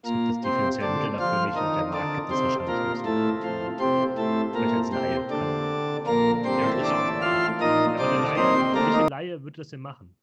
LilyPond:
\new Staff \with { instrumentName = "Pipe organ" } { \clef bass \time 4/4 \key bes \major \tempo 4 = 80 << { bes,8 c8 d8 f8 ees8 d8 c8 bes,8 | a,8 f,8 c8 a,8 bes,8 c8 d4 | bes8 c'8 d'8 f'8 ees'8 d'8 c'8 bes8 | } \\ { r1 | r1 | <bes,, bes,>8 <g,, g,>16 <a,, a,>4~ <a,, a,>16 <bes,, bes,>8 <c, c>16 <d, d>16 <ees, ees>16 <c, c>16 <d, d>16 <ees, ees>16 | } >> }